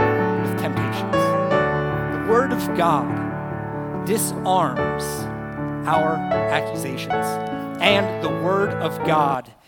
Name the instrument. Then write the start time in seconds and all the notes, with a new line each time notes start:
grand piano
Already playing: A4
0.00 A2 D4 F#4
0.19 F#3
0.38 A2
0.57 F#3
0.76 A2
0.95 G3
1.13 E3 C#5
1.33 G3
1.51 D2 F#4 A4 D5
1.72 D3
1.91 A2
2.09 D3
2.30 F#3
2.49 D3
2.69 A3
2.88 D3
3.10 A2
3.30 D3
3.51 A2
3.73 D3
3.94 F#3
4.17 D3
4.37 A3
4.60 D3
4.76 D2 F#4 A4 D5
5.18 A2
5.57 D3
5.93 F#3 F#5
6.31 A4 C#5 E5
6.35 A2
6.74 E3
7.10 A3 A4 C#5 F#5
7.52 C#4
7.86 A4 E5
7.91 A2
8.24 E3 C#5
8.60 B4
8.67 A2
9.00 D4 G4 A#4
9.05 E3